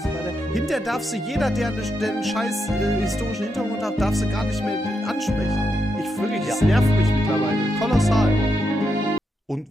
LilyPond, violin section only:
\new Staff \with { instrumentName = "Violin section" } { \time 3/4 \key aes \major \tempo 4 = 137 ees''8. des''4 c''16 f''4 | ees''4. g''8 aes''4 | f''8. ees''4 des''16 f''4 | ees''4. g''8 aes''4 |
aes''2 f'4 | ees'4. g'8 aes'4 | f'8. ees'4 des'16 f'4 | }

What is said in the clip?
so weiter. Hinter darfst du jeder, der, eine, der einen scheiß äh, historischen Hintergrund hat, darfst du gar nicht mehr ansprechen. Ich wirklich, es ja, nervt mich mittlerweile. Kolossal. Und